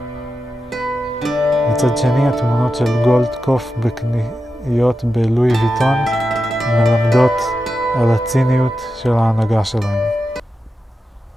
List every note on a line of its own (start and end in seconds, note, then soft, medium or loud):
0.00 1.24 B2 soft
0.00 0.72 B4 medium
0.00 0.81 D5 soft
0.00 0.18 E5 soft
0.72 2.76 B4 medium
1.21 4.45 D3 soft
1.21 2.86 D5 medium
1.52 3.67 A3 soft
1.78 3.93 D4 soft
2.05 4.20 E4 soft
2.33 4.47 A4 soft
2.86 4.95 D5 medium
5.50 8.70 A2 medium
5.54 6.99 A5 loud
5.80 7.36 G5 medium
6.06 6.13 E5 medium
6.13 6.20 E5 medium
6.20 6.30 E5 medium
6.31 6.35 E5 medium
6.35 6.43 E5 medium
6.44 6.50 E5 medium
6.51 8.23 E5 medium
6.60 6.85 D5 medium
6.85 8.70 D5 medium
7.12 7.43 B4 medium
7.43 7.66 A4 medium
7.66 8.74 B4 medium
8.74 9.00 A#4 medium
9.00 9.77 A4 medium
9.82 10.40 D5 medium
10.36 10.40 B4 medium